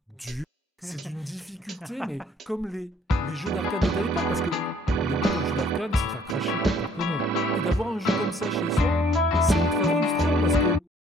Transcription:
0.27 closed hi-hat soft
0.98 closed hi-hat soft
1.69 closed hi-hat soft
2.40 closed hi-hat soft
3.10 3.30 E3 medium
3.10 3.30 B3 medium
3.10 3.29 D4 medium
3.10 3.28 G#4 medium
3.10 kick medium
3.10 closed hi-hat medium
3.30 muted clean electric guitar stroke soft
3.46 3.69 E2 medium
3.46 3.69 G#3 medium
3.46 3.69 B3 medium
3.46 3.70 D4 medium
3.46 3.70 F#4 medium
3.46 muted clean electric guitar stroke soft
3.46 closed hi-hat soft
3.64 3.80 B3 soft
3.64 3.81 D4 soft
3.64 3.81 G#4 soft
3.81 4.48 E2 medium
3.81 4.48 G#3 medium
3.81 4.48 B3 medium
3.81 4.48 D4 medium
3.81 4.48 F#4 medium
3.81 muted clean electric guitar stroke soft
3.81 kick medium
3.81 snare medium
3.81 closed hi-hat medium
3.81 tambourine medium
4.00 muted clean electric guitar stroke soft
4.16 4.39 E3 soft
4.16 4.40 B3 medium
4.16 4.40 D4 medium
4.16 4.40 G#4 medium
4.16 closed hi-hat medium
4.51 4.71 E3 medium
4.51 4.71 B3 medium
4.51 4.71 D4 medium
4.51 4.70 G#4 medium
4.51 closed hi-hat medium
4.71 muted clean electric guitar stroke soft
4.87 5.77 E2 medium
4.87 5.77 G#3 medium
4.87 5.77 B3 medium
4.87 5.77 D4 medium
4.87 5.78 F#4 medium
4.87 muted clean electric guitar stroke soft
4.87 kick medium
4.87 closed hi-hat medium
5.22 5.42 E3 medium
5.22 5.42 B3 medium
5.22 5.41 D4 medium
5.22 5.40 G#4 medium
5.22 snare medium
5.22 closed hi-hat medium
5.22 tambourine medium
5.41 muted clean electric guitar stroke soft
5.58 muted clean electric guitar stroke soft
5.58 closed hi-hat medium
5.93 6.13 A3 medium
5.93 6.13 E4 medium
5.93 6.12 G4 medium
5.93 6.12 C#5 medium
5.93 kick medium
5.93 closed hi-hat medium
6.13 muted clean electric guitar stroke soft
6.29 6.86 A2 medium
6.29 6.86 G3 medium
6.29 6.86 B3 medium
6.29 6.86 C#4 medium
6.29 6.86 E4 medium
6.29 muted clean electric guitar stroke soft
6.29 closed hi-hat soft
6.48 6.64 E4 soft
6.48 6.64 G4 soft
6.48 6.65 C#5 soft
6.65 muted clean electric guitar stroke soft
6.65 kick medium
6.65 snare medium
6.65 closed hi-hat medium
6.65 tambourine medium
6.84 muted clean electric guitar stroke soft
6.99 7.23 A3 medium
6.99 7.23 E4 medium
6.99 7.24 G4 medium
6.99 7.24 C#5 medium
6.99 closed hi-hat soft
7.19 7.73 A2 medium
7.19 7.73 G3 medium
7.19 7.73 B3 medium
7.19 7.73 C#4 medium
7.19 7.73 E4 medium
7.35 7.55 A3 medium
7.35 7.55 E4 medium
7.35 7.54 G4 medium
7.35 7.53 C#5 medium
7.35 closed hi-hat medium
7.55 muted clean electric guitar stroke soft
7.71 muted clean electric guitar stroke soft
7.71 kick medium
7.71 closed hi-hat soft
8.05 8.29 A2 medium
8.05 8.30 G3 medium
8.05 8.25 A3 medium
8.05 8.30 B3 medium
8.05 8.30 C#4 medium
8.05 8.25 E4 medium
8.05 8.30 E4 medium
8.05 8.25 G4 medium
8.05 8.24 C#5 medium
8.05 snare medium
8.05 closed hi-hat medium
8.05 tambourine medium
8.25 muted clean electric guitar stroke soft
8.41 8.77 A2 medium
8.41 8.77 G3 medium
8.41 8.77 B3 medium
8.41 8.78 C#4 medium
8.41 8.78 E4 medium
8.41 muted clean electric guitar stroke soft
8.41 snare soft
8.41 closed hi-hat medium
8.77 9.30 E2 loud
8.77 9.00 E3 medium
8.77 9.00 G#3 medium
8.77 9.00 D4 medium
8.77 9.13 D4 medium
8.77 9.01 F#4 medium
8.77 kick loud
8.77 closed hi-hat medium
9.12 9.49 E4 medium
9.12 muted clean electric guitar stroke soft
9.12 closed hi-hat medium
9.31 9.66 E2 medium
9.31 9.47 G#3 soft
9.31 9.47 D4 soft
9.31 9.48 F#4 medium
9.31 snare soft
9.47 9.93 G#3 medium
9.47 9.93 B3 medium
9.47 9.93 D4 medium
9.47 9.84 D4 medium
9.47 9.93 F#4 medium
9.47 muted clean electric guitar stroke soft
9.47 kick medium
9.47 snare loud
9.47 closed hi-hat medium
9.47 tambourine medium
9.67 muted clean electric guitar stroke soft
9.83 10.02 E3 medium
9.83 10.79 D4 medium
9.83 muted clean electric guitar stroke soft
9.83 closed hi-hat medium
10.02 10.24 E3 medium
10.02 10.23 G#3 medium
10.02 10.23 D4 medium
10.02 10.23 F#4 medium
10.18 10.53 E2 medium
10.18 10.75 G#3 medium
10.18 10.75 B3 medium
10.18 10.75 D4 medium
10.18 10.76 F#4 medium
10.18 closed hi-hat medium
10.38 muted clean electric guitar stroke soft
10.53 10.73 E3 medium
10.53 10.73 G#3 medium
10.53 10.73 D4 medium
10.53 10.72 F#4 medium
10.53 kick medium
10.53 closed hi-hat medium
10.73 10.79 E2 medium
10.73 muted clean electric guitar stroke soft

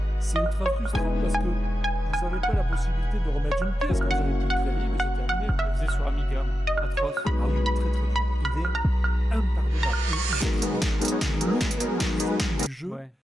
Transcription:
0.00 0.93 G#1 medium
0.00 0.92 G#3 medium
0.00 0.92 B3 medium
0.00 0.93 D#4 medium
0.00 0.93 F#4 medium
0.00 0.94 A#4 medium
0.36 0.59 D#5 medium
0.46 high woodblock medium
0.66 0.89 C#5 medium
0.85 high woodblock medium
0.93 2.51 E1 medium
0.93 3.88 G#3 medium
0.93 3.88 B3 medium
0.93 3.89 D#4 medium
0.93 3.89 E4 medium
0.93 3.90 B4 medium
0.93 1.26 G#5 medium
1.34 1.57 G#5 medium
1.84 2.07 G#5 medium
2.13 2.36 G#5 medium
2.13 high woodblock medium
2.33 high woodblock medium
2.43 2.66 F#5 medium
2.43 high woodblock medium
2.53 3.89 E1 medium
2.73 high woodblock medium
3.52 3.75 C#5 medium
3.62 high woodblock medium
3.81 4.04 C#5 medium
3.89 5.47 F#1 medium
3.89 7.04 F#3 medium
3.89 7.04 A#3 medium
3.89 7.05 C#4 medium
3.89 7.05 E4 medium
3.93 7.06 A#4 medium
4.01 high woodblock medium
4.11 4.42 F#5 loud
4.50 4.73 F#5 medium
5.00 5.23 F#5 medium
5.29 5.52 F#5 medium
5.29 high woodblock medium
5.49 7.05 F#1 medium
5.49 high woodblock medium
5.59 5.82 E5 medium
5.59 high woodblock medium
5.88 high woodblock medium
6.67 6.90 D#5 medium
6.77 high woodblock medium
6.97 7.20 C#5 medium
7.17 high woodblock medium
7.25 8.83 B1 medium
7.25 10.39 G#3 medium
7.25 10.40 B3 medium
7.25 10.40 D#4 medium
7.25 10.41 F#4 medium
7.25 7.57 B5 medium
7.29 10.41 B4 medium
7.66 7.89 B5 medium
8.16 8.38 B5 medium
8.45 8.68 B5 medium
8.45 high woodblock medium
8.65 high woodblock medium
8.75 8.98 A#5 medium
8.75 high woodblock medium
8.84 10.40 B1 medium
9.04 high woodblock medium
9.63 reverse cymbal medium
9.83 10.06 A#5 medium
9.93 high woodblock medium
10.13 10.36 C#6 medium
10.33 high woodblock medium
10.40 10.60 F#3 medium
10.40 10.98 G#3 medium
10.40 10.99 B3 medium
10.40 10.60 B3 medium
10.40 10.99 D#4 medium
10.40 10.60 D#4 medium
10.40 11.00 F#4 medium
10.40 10.60 G#4 medium
10.40 10.60 A#4 loud
10.40 kick medium
10.40 snare soft
10.40 closed hi-hat medium
10.44 11.00 A#4 loud
10.62 10.79 F#3 medium
10.62 10.79 B3 medium
10.62 10.79 D#4 medium
10.62 10.79 G#4 medium
10.62 10.79 B4 medium
10.62 closed hi-hat medium
10.82 10.95 F#3 medium
10.82 10.95 B3 medium
10.82 10.95 D#4 medium
10.82 10.95 G#4 medium
10.82 kick medium
10.82 snare soft
10.82 closed hi-hat medium
10.99 11.10 F#3 medium
10.99 11.97 G#3 medium
10.99 11.97 B3 medium
10.99 11.10 B3 medium
10.99 11.98 D#4 medium
10.99 11.10 D#4 medium
10.99 11.98 F#4 medium
10.99 11.10 G#4 medium
10.99 11.10 A#4 loud
10.99 closed hi-hat soft
11.03 11.99 G#4 medium
11.03 closed hi-hat medium
11.08 11.19 F#3 medium
11.08 11.19 B3 medium
11.08 11.19 D#4 medium
11.08 11.19 G#4 medium
11.08 11.19 C#5 medium
11.08 closed hi-hat medium
11.21 kick medium
11.21 snare soft
11.21 closed hi-hat medium
11.41 11.58 F#3 medium
11.41 11.58 B3 medium
11.41 11.58 D#4 medium
11.41 11.58 G#4 medium
11.41 11.58 A#4 medium
11.41 closed hi-hat medium
11.61 11.78 F#3 medium
11.61 11.78 B3 medium
11.61 11.78 D#4 medium
11.61 11.78 G#4 medium
11.61 kick medium
11.61 snare soft
11.61 closed hi-hat medium
11.71 closed hi-hat medium
11.80 11.98 F#3 medium
11.80 11.98 B3 medium
11.80 11.98 D#4 medium
11.80 11.98 G#4 medium
11.80 11.98 A#4 medium
11.80 closed hi-hat medium
11.98 12.18 F#3 medium
11.98 12.56 G#3 medium
11.98 12.57 B3 medium
11.98 12.18 B3 medium
11.98 12.57 D#4 medium
11.98 12.18 D#4 medium
11.98 12.58 F#4 medium
11.98 12.18 G#4 medium
11.98 12.18 A#4 loud
11.98 kick medium
11.98 snare soft
11.98 closed hi-hat medium
12.02 12.58 A#4 loud
12.20 12.37 F#3 medium
12.20 12.37 B3 medium
12.20 12.37 D#4 medium
12.20 12.37 G#4 medium
12.20 12.37 B4 medium
12.20 closed hi-hat medium
12.40 12.53 F#3 medium
12.40 12.53 B3 medium
12.40 12.53 D#4 medium
12.40 12.53 G#4 medium
12.40 kick medium
12.40 snare soft
12.40 closed hi-hat medium
12.57 12.68 F#3 medium
12.57 12.68 G#3 medium
12.57 12.68 B3 medium
12.57 12.68 D#4 medium
12.57 12.68 F#4 medium
12.57 12.68 G#4 medium
12.57 12.68 A#4 loud
12.57 closed hi-hat soft
12.63 closed hi-hat medium

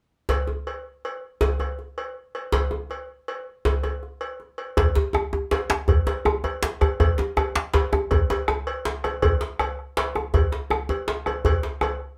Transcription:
0.29 cowbell soft
0.29 djembe slap medium
0.29 djembe bass medium
0.47 djembe tone medium
0.67 cowbell soft
0.67 djembe slap soft
1.05 cowbell soft
1.41 cowbell soft
1.41 djembe slap medium
1.41 djembe bass medium
1.60 cowbell soft
1.60 djembe tone medium
1.79 djembe slap soft
1.98 cowbell soft
2.35 cowbell soft
2.52 cowbell soft
2.52 djembe slap medium
2.52 djembe bass medium
2.71 djembe tone medium
2.90 cowbell soft
2.90 djembe slap soft
3.28 cowbell soft
3.65 cowbell soft
3.65 djembe slap medium
3.65 djembe bass medium
3.83 cowbell soft
3.83 djembe tone medium
4.03 djembe slap soft
4.21 cowbell soft
4.40 djembe slap soft
4.58 cowbell soft
4.77 bombo low medium
4.77 cowbell medium
4.77 djembe slap medium
4.77 djembe bass medium
4.95 djembe slap medium
4.95 djembe bass medium
5.13 bombo rim medium
5.13 djembe tone medium
5.33 bombo rim soft
5.33 djembe tone medium
5.51 bombo rim soft
5.51 cowbell soft
5.51 djembe slap medium
5.51 djembe tone medium
5.70 bombo rim medium
5.70 djembe slap medium
5.70 djembe slap soft
5.70 djembe tone soft
5.88 bombo low medium
5.88 cowbell soft
5.88 djembe slap soft
5.88 djembe bass medium
6.07 cowbell soft
6.07 djembe slap medium
6.07 djembe tone medium
6.25 bombo rim medium
6.25 djembe slap soft
6.25 djembe tone medium
6.44 cowbell soft
6.44 djembe tone medium
6.63 djembe slap medium
6.81 bombo rim medium
6.81 cowbell soft
6.81 djembe tone medium
6.81 djembe bass medium
7.00 bombo low medium
7.00 cowbell medium
7.00 djembe tone medium
7.00 djembe bass medium
7.18 djembe slap medium
7.18 djembe tone medium
7.37 bombo rim medium
7.37 cowbell soft
7.37 djembe tone medium
7.56 bombo rim soft
7.56 djembe slap medium
7.74 bombo rim soft
7.74 cowbell soft
7.74 djembe slap medium
7.74 djembe bass medium
7.92 bombo rim medium
7.92 djembe slap soft
7.92 djembe tone medium
8.11 bombo low medium
8.11 cowbell soft
8.11 djembe slap soft
8.11 djembe tone medium
8.11 djembe bass medium
8.30 cowbell soft
8.30 djembe slap medium
8.30 djembe tone medium
8.48 bombo rim medium
8.48 djembe slap soft
8.48 djembe tone medium
8.67 cowbell soft
8.85 djembe slap medium
9.04 bombo rim medium
9.04 cowbell soft
9.04 djembe tone medium
9.22 bombo low medium
9.22 cowbell medium
9.22 djembe bass medium
9.41 djembe slap medium
9.59 bombo rim medium
9.59 cowbell soft
9.59 djembe tone medium
9.79 bombo rim soft
9.97 bombo rim soft
9.97 cowbell soft
9.97 djembe slap medium
10.15 bombo rim medium
10.15 djembe slap soft
10.15 djembe tone medium
10.34 bombo low medium
10.34 cowbell soft
10.34 djembe slap soft
10.34 djembe tone medium
10.34 djembe bass medium
10.52 djembe slap medium
10.70 bombo rim medium
10.70 djembe slap soft
10.70 djembe tone medium
10.89 cowbell soft
10.89 djembe tone medium
11.08 djembe slap medium
11.26 bombo rim medium
11.26 cowbell soft
11.26 djembe tone medium
11.45 bombo rim soft
11.45 bombo low medium
11.45 cowbell medium
11.45 djembe tone medium
11.45 djembe bass medium
11.63 djembe slap medium
11.81 bombo rim medium
11.81 cowbell soft
11.81 djembe tone medium
12.00 bombo rim soft

